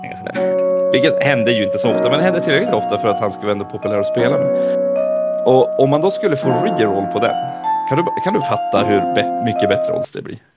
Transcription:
Already playing: F#2 F#3 E4 G4 A#4 F#5
0.35 F#3 C#4 F#4 C#5
1.83 B2 F#3
1.88 C#4 D#4 D#5
1.94 A#4
2.66 F5
3.06 F#5
3.82 D#5
4.17 F#3 B3 C#4 F#4 C#5
4.96 D#5
6.42 F2 F3
6.47 D#4 F#4 F5
6.53 A4
7.16 F5
7.26 F#5
7.64 A5
8.41 F5
8.75 F3 C4 F4
8.80 F5
9.56 D#5

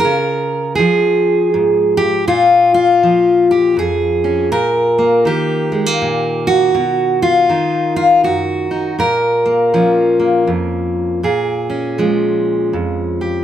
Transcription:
0.00 A#4
0.05 C#3
0.75 F3 G#4
1.54 G#2
1.97 G4
2.27 A#2 F4
2.74 F4
3.03 F3
3.51 G4
3.77 F2 G#4
4.24 C#4
4.52 A#2 A#4
4.98 A#3
5.25 D#3 G4
5.72 G#3
5.86 A#3
6.02 A#2
6.47 F#4
6.75 B2
7.22 F4
7.49 D#3 D#4
7.96 F4
8.24 F#2 F#4
8.71 D#4
8.99 A#2 A#4
9.46 A#3
9.74 F3 C#4
10.20 A#3
10.47 F2
11.23 A#2 G#4
11.70 C#4
11.98 F3 G#3
12.73 F2
13.21 G4

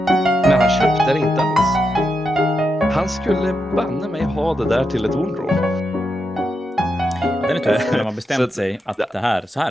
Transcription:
0.07 F#3 C#4 F#4 F#5
0.25 F5
0.44 B1 D#5
0.61 F5
0.80 D#3 D#4 G#4 F#5
1.00 G#5
1.21 D#3 D#4 G#4
1.39 A#5
1.56 B1 B5
1.75 F#5
1.95 D#3 D#4 G#4 G#5
2.26 F#5
2.36 D#3 D#4 G#4 F5
2.58 D#5
2.81 C#2 C#5
3.28 F#3 C#4 G#4
3.72 F#3 C#4 G#4
4.20 C#2
4.64 F3 C#4 G#4
5.08 F3 C#4 G#4
5.49 F#2 C#5
5.57 B4
5.63 C#5
5.93 A#3 C#4 F#4
6.36 A#3 C#4 F#4 F#5
6.78 F2 G#5
6.99 F#5
7.22 B3 C#4 G#4 F5
7.43 C#5
7.66 B3 C#4 G#4 D#5
7.87 B4

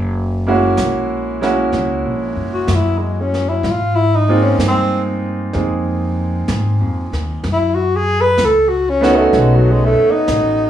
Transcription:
Already playing: F#1
0.47 G#3 A#3 C#4 E4 F#4
0.77 A#1, snare, hi-hat pedal
1.41 G#3 A#3 C#4 E4 F#4, snare
1.72 C#2, brush sweep, snare
2.05 A#1
2.36 F#1
2.53 F#4
2.67 F#2, snare, hi-hat pedal
2.75 E4
2.98 G#3
3.21 C#4
3.34 snare
3.48 E4
3.63 G#2, brush sweep, snare
3.70 F4
3.95 E4
4.15 D#4
4.28 G#3 A#3 C4 D#4 F4
4.43 C#4
4.58 G2, snare, hi-hat pedal
4.67 C4
5.53 F2 G#3 A#3 C4 D#4 G#4, brush sweep, snare
6.48 G#2, snare, hi-hat pedal
6.81 F2
7.12 D#2, snare
7.44 F#2, brush sweep, snare
7.53 E4
7.75 F#4
7.96 G#4
8.21 B4
8.38 C#2, snare, hi-hat pedal
8.45 A4
8.68 F#4
8.89 C#4
9.01 A3 B3 C#4 D#4 F#4, snare
9.16 A3
9.33 B1, brush sweep, snare
9.39 G#3
9.56 F#3
9.72 G#3
9.85 A3
9.98 muted upright bass stroke
10.11 D#4
10.28 A1, snare, hi-hat pedal

